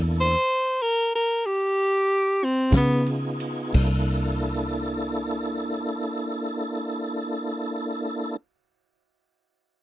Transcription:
Already playing: fingered electric bass E2, tonewheel organ A#3 D4 E4 A4
0.21 tenor saxophone C5
0.82 tenor saxophone A#4
1.15 tenor saxophone A#4
1.46 tenor saxophone G4
2.44 tenor saxophone C4
2.70 fingered electric bass C#3, tonewheel organ B3 D#4 F4 G#4, kick, snare, ride
2.76 tenor saxophone B3
3.06 ride
3.40 ride
3.72 fingered electric bass C2, tonewheel organ A#3 D4 E4 A4, kick, crash

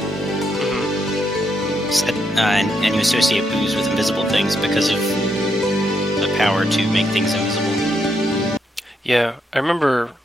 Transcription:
Already playing: string machine A4
0.01 tuba G1, string machine G3 D4 B4, twelve-string acoustic guitar G3
0.28 twelve-string acoustic guitar G4
0.42 twelve-string acoustic guitar A4
0.55 twelve-string acoustic guitar B4
0.82 tuba G1, twelve-string acoustic guitar A4
1.08 twelve-string acoustic guitar B4
1.35 tuba G1, twelve-string acoustic guitar A4
1.62 tuba F#1, twelve-string acoustic guitar B4
1.89 tuba G1, twelve-string acoustic guitar D4
2.15 tuba A1, twelve-string acoustic guitar A3, string machine A3 B3 C#4
2.43 twelve-string acoustic guitar A4
2.69 twelve-string acoustic guitar C#5
2.96 tuba A1, twelve-string acoustic guitar A4
3.23 twelve-string acoustic guitar C#5
3.49 tuba C#2, twelve-string acoustic guitar A4
3.76 twelve-string acoustic guitar C#5
4.03 tuba F#1, twelve-string acoustic guitar E4
4.28 tuba G1, string machine G3 D4 A4 B4, twelve-string acoustic guitar G3
4.56 twelve-string acoustic guitar D4
4.69 tuba G1
4.83 twelve-string acoustic guitar G4
5.09 tuba B1, twelve-string acoustic guitar D4
5.36 twelve-string acoustic guitar G4
5.63 tuba G1, twelve-string acoustic guitar B4
5.90 tuba G1, twelve-string acoustic guitar G4
6.16 tuba G1, twelve-string acoustic guitar D4
6.43 tuba A1, twelve-string acoustic guitar A2, string machine A3 G4
6.70 twelve-string acoustic guitar G3
6.84 tuba A1
6.97 twelve-string acoustic guitar D4
7.24 twelve-string acoustic guitar G3
7.51 twelve-string acoustic guitar D4
7.78 tuba A1, twelve-string acoustic guitar G4
8.04 twelve-string acoustic guitar D4
8.31 tuba F#1, twelve-string acoustic guitar G3

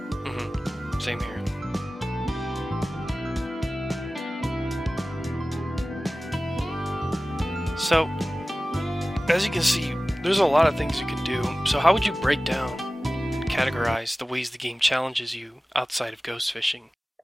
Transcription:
Already playing: clean electric guitar G2 F3 B3 D4
0.10 picked electric bass G1, clean electric guitar G2, tine electric piano D4 F4 A4, synth bell D6, kick, closed hi-hat
0.15 tine electric piano B4
0.39 clean electric guitar F3, closed hi-hat
0.54 picked electric bass F1, synth bell E6, kick
0.65 picked electric bass D2, clean electric guitar B3, synth bell F6, snare, closed hi-hat
0.92 picked electric bass G1, clean electric guitar D4, synth bell D6, kick, closed hi-hat
1.19 clean electric guitar B3, synth bell D6, kick, closed hi-hat
1.36 picked electric bass G2
1.47 picked electric bass G1, clean electric guitar D4, kick, closed hi-hat
1.62 picked electric bass B1, synth bell E6
1.73 picked electric bass G1, clean electric guitar B3, synth bell D6, snare, closed hi-hat
2.01 picked electric bass B1, clean electric guitar F3 A4, closed hi-hat
2.25 picked electric bass C2, tine electric piano B3 D4 E4, clean electric guitar E4 G4, synth bell B5, kick, crash
2.30 tine electric piano G4
2.55 clean electric guitar B3, closed hi-hat
2.70 picked electric bass A1, synth bell C6
2.81 picked electric bass G1, clean electric guitar G3, synth bell D6, snare, closed hi-hat
3.08 picked electric bass B1, clean electric guitar B3 E4, kick, closed hi-hat
3.25 synth bell E6
3.36 clean electric guitar G3, kick, closed hi-hat
3.62 picked electric bass C2, clean electric guitar B3 E4, kick, closed hi-hat
3.90 clean electric guitar E4, snare, closed hi-hat
4.15 clean electric guitar B3 D4, closed hi-hat
4.41 picked electric bass C2, clean electric guitar C3 E4, tine electric piano B3 D4 E4, synth bell B5, closed hi-hat
4.46 tine electric piano G4
4.71 clean electric guitar B3, closed hi-hat
4.86 picked electric bass B1, synth bell C6, kick
4.97 picked electric bass G1, clean electric guitar G3, synth bell D6, snare, closed hi-hat
5.24 picked electric bass E1, clean electric guitar B3, closed hi-hat
5.40 synth bell C6
5.52 clean electric guitar G3, closed hi-hat
5.78 clean electric guitar B3, kick, closed hi-hat
6.05 clean electric guitar E4, snare, closed hi-hat
6.21 closed hi-hat
6.32 picked electric bass F1, clean electric guitar B3 E4, closed hi-hat
6.56 picked electric bass G1, clean electric guitar G2 D4, tine electric piano B3 D4 F4, synth bell B5, kick, closed hi-hat
6.61 clean electric guitar G4, tine electric piano A4
6.86 clean electric guitar B3, closed hi-hat
7.01 picked electric bass F1, synth bell D6
7.12 picked electric bass D2, clean electric guitar F3, synth bell E6, snare, closed hi-hat
7.39 picked electric bass F2, clean electric guitar B3 A4, kick, closed hi-hat
7.56 synth bell F6
7.66 clean electric guitar F3, kick, closed hi-hat
7.83 snare
7.93 picked electric bass G1, clean electric guitar B3, kick, closed hi-hat
8.20 clean electric guitar D4, snare, closed hi-hat
8.47 clean electric guitar B3 G4, closed hi-hat
8.72 picked electric bass G1, clean electric guitar G2 D4, tine electric piano B3 D4 F4, synth bell E6, closed hi-hat
8.76 clean electric guitar F4, tine electric piano B4
9.01 clean electric guitar B3, closed hi-hat
9.16 picked electric bass F1, synth bell D6, kick
9.27 picked electric bass D2, clean electric guitar F3, synth bell B5, snare, closed hi-hat
9.55 picked electric bass B1, clean electric guitar B3, closed hi-hat
9.71 synth bell D6
9.82 clean electric guitar F3, closed hi-hat
10.09 clean electric guitar B3, kick, closed hi-hat
10.36 clean electric guitar D4, snare
10.63 picked electric bass B1, clean electric guitar B3 E4, mid tom
10.79 floor tom
10.88 picked electric bass C2, tine electric piano B3 D4 E4, clean electric guitar E4, synth bell B5, kick, closed hi-hat
10.92 clean electric guitar G4, tine electric piano G4
11.17 clean electric guitar B3, closed hi-hat
11.33 picked electric bass A1, synth bell C6
11.43 picked electric bass G1, clean electric guitar G3 G4, synth bell D6, snare, closed hi-hat
11.70 picked electric bass B1, clean electric guitar B3 A4, kick, closed hi-hat
11.87 synth bell E6
11.97 clean electric guitar G3, kick, closed hi-hat
12.13 snare
12.24 picked electric bass C2, clean electric guitar B3, kick, closed hi-hat
12.51 clean electric guitar E4, snare, closed hi-hat
12.68 closed hi-hat
12.78 clean electric guitar B3 G4, closed hi-hat
13.03 picked electric bass C2, clean electric guitar C3 E4, tine electric piano B3 D4 E4, synth bell B5, closed hi-hat
13.08 tine electric piano G4
13.32 clean electric guitar B3, closed hi-hat
13.47 picked electric bass B1, synth bell C6, kick
13.58 picked electric bass G1, clean electric guitar G3, synth bell D6, snare, closed hi-hat
13.85 picked electric bass E1, clean electric guitar B3, closed hi-hat

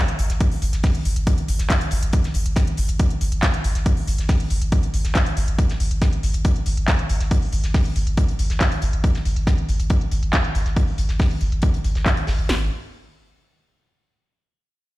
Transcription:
0.08 sub bass G#1, closed hi-hat
0.19 sub bass G#1, closed hi-hat, open hi-hat
0.30 sub bass G#1, snare, closed hi-hat
0.41 kick, closed hi-hat
0.51 sub bass G#1, open hi-hat
0.62 sub bass G#1, closed hi-hat, open hi-hat
0.73 sub bass G#1, snare, closed hi-hat
0.83 kick, snare, closed hi-hat, open hi-hat
0.95 sub bass G#1, closed hi-hat
1.05 sub bass G#1, closed hi-hat, open hi-hat
1.16 sub bass G#1, closed hi-hat
1.27 kick, closed hi-hat
1.38 sub bass G#1, closed hi-hat
1.48 sub bass G#1, closed hi-hat, open hi-hat
1.59 sub bass G#1, snare, closed hi-hat
1.70 kick, snare, clap, closed hi-hat
1.81 sub bass G#1, closed hi-hat
1.91 sub bass G#1, closed hi-hat, open hi-hat
2.03 sub bass G#1, closed hi-hat
2.13 kick, closed hi-hat
2.24 sub bass G#1, snare, closed hi-hat
2.34 sub bass G#1, closed hi-hat, open hi-hat
2.46 sub bass G#1, closed hi-hat
2.56 kick, snare, closed hi-hat
2.67 sub bass G#1, closed hi-hat
2.77 sub bass G#1, closed hi-hat, open hi-hat
2.88 sub bass G#1, closed hi-hat
2.99 kick, closed hi-hat
3.10 sub bass G#1, closed hi-hat
3.21 sub bass G#1, closed hi-hat, open hi-hat
3.32 sub bass G#1, closed hi-hat
3.43 kick, snare, clap, closed hi-hat
3.54 sub bass G#1, closed hi-hat
3.64 sub bass G#1, closed hi-hat, open hi-hat
3.75 sub bass G#1, snare, closed hi-hat
3.86 kick, closed hi-hat
3.97 sub bass G#1, open hi-hat
4.07 sub bass G#1, closed hi-hat, open hi-hat
4.18 sub bass G#1, snare, closed hi-hat
4.29 kick, snare, closed hi-hat, open hi-hat
4.40 sub bass G#1, closed hi-hat
4.50 sub bass G#1, closed hi-hat, open hi-hat
4.62 sub bass G#1, closed hi-hat
4.72 kick, closed hi-hat
4.83 sub bass G#1, closed hi-hat
4.94 sub bass G#1, closed hi-hat, open hi-hat
5.04 sub bass G#1, snare, closed hi-hat
5.15 kick, snare, clap, closed hi-hat
5.26 sub bass G#1, closed hi-hat
5.37 sub bass G#1, closed hi-hat, open hi-hat
5.48 sub bass G#1, closed hi-hat
5.59 kick, closed hi-hat
5.69 sub bass G#1, snare, closed hi-hat
5.80 sub bass G#1, closed hi-hat, open hi-hat
5.91 sub bass G#1, closed hi-hat
6.02 kick, snare, closed hi-hat
6.13 sub bass G#1, closed hi-hat
6.23 sub bass G#1, closed hi-hat, open hi-hat
6.34 sub bass G#1, closed hi-hat
6.45 kick, closed hi-hat
6.56 sub bass G#1, closed hi-hat
6.66 sub bass G#1, closed hi-hat, open hi-hat
6.77 sub bass G#1, closed hi-hat
6.88 kick, snare, clap, closed hi-hat
6.99 sub bass G#1, closed hi-hat
7.09 sub bass G#1, closed hi-hat, open hi-hat
7.20 sub bass G#1, snare, closed hi-hat
7.31 kick, closed hi-hat
7.42 sub bass G#1, open hi-hat
7.52 sub bass G#1, closed hi-hat, open hi-hat
7.64 sub bass G#1, snare, closed hi-hat
7.74 kick, snare, closed hi-hat, open hi-hat
7.85 sub bass G#1, closed hi-hat
7.96 sub bass G#1, closed hi-hat, open hi-hat
8.07 sub bass G#1, closed hi-hat
8.17 kick, closed hi-hat
8.28 sub bass G#1, closed hi-hat
8.39 sub bass G#1, closed hi-hat, open hi-hat
8.50 sub bass G#1, snare, closed hi-hat
8.60 kick, snare, clap, closed hi-hat
8.72 sub bass G#1, closed hi-hat
8.82 sub bass G#1, closed hi-hat, open hi-hat
8.93 sub bass G#1, closed hi-hat
9.04 kick, closed hi-hat
9.14 sub bass G#1, snare, closed hi-hat
9.25 sub bass G#1, closed hi-hat, open hi-hat
9.36 sub bass G#1, closed hi-hat
9.47 kick, snare, closed hi-hat
9.58 sub bass G#1, closed hi-hat
9.69 sub bass G#1, closed hi-hat, open hi-hat
9.80 sub bass G#1, closed hi-hat
9.90 kick, closed hi-hat
10.01 sub bass G#1, closed hi-hat
10.11 sub bass G#1, closed hi-hat, open hi-hat
10.23 sub bass G#1, closed hi-hat
10.32 kick, snare, clap, closed hi-hat
10.44 sub bass G#1, closed hi-hat
10.55 sub bass G#1, closed hi-hat, open hi-hat
10.66 sub bass G#1, snare, closed hi-hat
10.76 kick, closed hi-hat
10.87 sub bass G#1, open hi-hat
10.98 sub bass G#1, closed hi-hat, open hi-hat
11.09 sub bass G#1, snare, closed hi-hat
11.19 kick, snare, closed hi-hat, open hi-hat
11.31 sub bass G#1, closed hi-hat
11.41 sub bass G#1, closed hi-hat, open hi-hat
11.52 sub bass G#1, closed hi-hat
11.62 kick, closed hi-hat
11.74 sub bass G#1, closed hi-hat
11.84 sub bass G#1, closed hi-hat, open hi-hat
11.95 sub bass G#1, snare, closed hi-hat
12.06 kick, snare, clap, closed hi-hat
12.17 sub bass G#1, closed hi-hat
12.27 sub bass G#1, snare, open hi-hat
12.38 sub bass G#1, closed hi-hat
12.49 sub bass G#1, snare, open hi-hat

